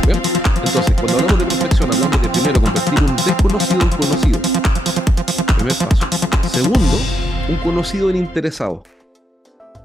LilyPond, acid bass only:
\new Staff \with { instrumentName = "Acid bass" } { \clef bass \time 4/4 \key c \phrygian \tempo 4 = 143 f16 f16 f16 f16 f16 f16 f16 f16 f16 f16 f16 f16 f16 f16 f16 f16 | f16 f16 f16 f16 f16 f16 f16 f16 f16 f16 f16 f16 f16 f16 f16 f16 | f16 f16 f16 f16 f16 f16 f16 f16 f16 f16 f16 f16 f16 f16 f16 f16 | f16 f16 f16 f16 f16 f16 f16 f16 f16 f16 f16 f16 f16 f16 f16 f16 |
f8 r2. r8 | }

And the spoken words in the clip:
¿Bien? Entonces, cuando hablamos de prospección, hablamos de primero convertir un desconocido en conocido. Primer paso. Segundo, un conocido en interesado.